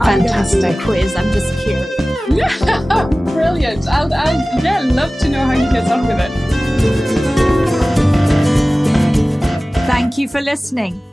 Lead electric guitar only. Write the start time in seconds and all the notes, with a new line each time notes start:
0.05 G5
0.21 F5
0.38 D5
0.54 C5
0.70 D5
0.86 C5
1.03 C5
4.26 F5
4.58 D5
5.56 F5
6.19 D5
6.52 C5
7.82 C5 E5 F5
8.14 C5 E5 F5
8.30 C5 E5 F5
8.94 C5 E5 F5
9.42 C5 E5 F5
9.75 C5 E5 F5
9.90 C5 E5 F5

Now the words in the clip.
I'm going to do the quiz. I'm just curious. Yeah, brilliant. I'll, I'll, yeah, love to know how you get on with it. Thank you for listening.